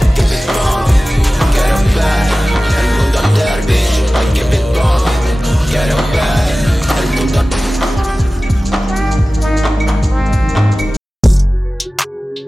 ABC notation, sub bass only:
X:1
M:4/4
L:1/16
Q:"Swing 16ths" 1/4=131
K:Eb
V:1 name="Sub bass" clef=bass
E,,,6 E,,,4 E,,,4 A,,,2- | A,,,6 A,,,4- A,,, E,,, A,, z E,,,2 | B,,,6 B,,,4 B,,,4 F,,,2- | F,,,6 F,,,4- F,,, C,, F,,,4 |
E,,,6 E,,,4 E,,,4 A,,,2- | A,,,6 A,,,4- A,,, E,,, A,, z E,,,2 |]